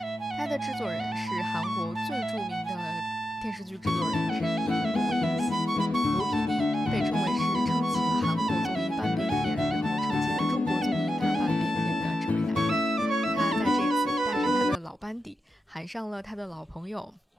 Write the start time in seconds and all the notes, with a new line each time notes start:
Already playing: A2
0.03 E5
0.20 G#5
0.31 F#5
0.46 E5
0.58 G#5
0.73 F#5
0.85 E5
1.00 F#5
1.12 A5
1.27 B5
1.38 A5
1.63 C#6 D6
1.95 A5
2.11 F#5
2.22 E5
2.38 G#5
2.50 F#5
2.65 G#5
2.77 A5
3.85 A2 E3 A3 C#4 E4 C#6
4.00 A3 C#4 E4 B5
4.12 A2 E3 A3 C#4 E4 A5
4.27 A3 C#4 E4 F#5
4.40 E3 A3 C#4 E4 E5
4.58 G#5
4.65 A2 E3 A3 C#4 E4 F#5
4.81 A3 C#4 E4 E5
4.93 E3 G#3 B3 E4 G#5
5.08 G#3 B3 E4 F#5
5.21 E3 G#3 B3 E4 E5
5.35 G#3 B3 E4
5.39 G#5
5.47 E3 G#3 B3 E4 B5
5.67 C#6
5.76 E3 G#3 B3 E4 B5
5.90 G#3 B3 E4 C#6
6.03 D2 A2 D3 A3 D4 F#4
6.18 D3 A3 D4 F#4 B5
6.31 D2 A2 D3 A3 D4 F#4 A5
6.45 D3 A3 D4 F#4 F#5
6.58 D3 A3 D4 F#4 E5
6.74 G#5
6.85 D2 A2 D3 A3 D4 F#4 F#5
7.00 D3 A3 D4 F#4 E5
7.11 E3 G#3 B3 E4 G#5
7.27 G#3 B3 E4 B5
7.38 E3 G#3 B3 E4 C#6
7.53 G#3 B3 E4 B5
7.66 E3 G#3 B3 E4 B5
7.82 C#6
7.93 E3 G#3 B3 E4 B5
8.09 G#3 B3 E4
8.21 A2 E3 A3 C#4 E4 C#6
8.36 A3 C#4 E4 B5
8.48 A2 E3 A3 C#4 E4 A5
8.63 A3 C#4 E4 F#5
8.74 E3 A3 C#4 E4 E5
8.90 G#5
9.02 A2 E3 A3 C#4 E4 F#5
9.17 A3 C#4 E4 E5
9.29 D2 A2 D3 A3 D4 F#4 G#5
9.44 D3 A3 D4 F#4 F#5
9.56 D2 A2 D3 A3 D4 F#4 E5
9.71 A3 D4 F#4 F#5
9.75 D3
9.83 D3 A3 D4 F#4 A5
9.98 B5
10.10 D2 A2 D3 A3 D4 A5
10.14 F#4
10.27 D3 A3 D4 F#4
10.38 E3 G#3 B3 D4 C#6
10.52 G#3 B3 D4
10.65 E3 G#3 B3 D4 A5
10.80 B3 D4 F#5
10.84 G#3
10.92 E3 G#3 B3 E5
10.96 D4
11.08 G#5
11.20 E3 G#3 B3 D4 F#5
11.35 B3 D4 G#5
11.39 G#3
11.47 A2 E3 A3 C#4 E4 A5
11.62 A3 C#4 E4
11.75 A2 E3 A3 C#4 E4
11.89 A3 C#4 E4
12.00 E3 A3 C#4 E4
12.28 A2 E3 A3 C#4 E4
12.44 A3 C#4 E4
12.55 A2 E3 A3 C#4 E4 C#5 C#6
12.69 C#4 E4 E5 E6
12.74 A3
12.97 C#4 E4 D5 D6
13.02 A3
13.08 C#5 C#6
13.23 E4 E5 E6
13.28 A3 C#4
13.36 E3 A3 C#4 C#5 C#6
13.41 E4
13.52 A3 C#4 E4 A4 A5
13.64 B3 D4 F#4 B4 B5
13.78 D4 F#4 B4 C#5 C#6
13.90 B4 B5
14.06 D4 F#4 B4 C#5 C#6
14.17 B4 B5
14.33 D4 F#4 A4 B4 A5
14.44 B3 D4 B4 B5
14.48 F#4 B4
14.61 D4 F#4 B4
14.71 D2 A2 D5 D6